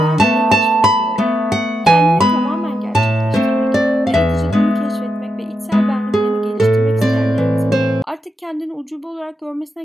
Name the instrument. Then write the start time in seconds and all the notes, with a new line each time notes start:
nylon-string guitar
Already playing: D#3 B5
0.20 A3 B3 A5
0.51 A5
0.84 B5
1.18 A3 B3
1.52 F#5
1.86 E3 G#5
2.20 G#3 B3 B5
2.95 A2 A5
3.34 A3 C4 C5
3.74 D5
4.07 F5
4.14 E2 E5
4.52 G#3 B3
5.72 G#3 B3
6.14 G#4
6.60 A2 A4
7.01 C4 D5
7.38 E3
7.72 C4 C5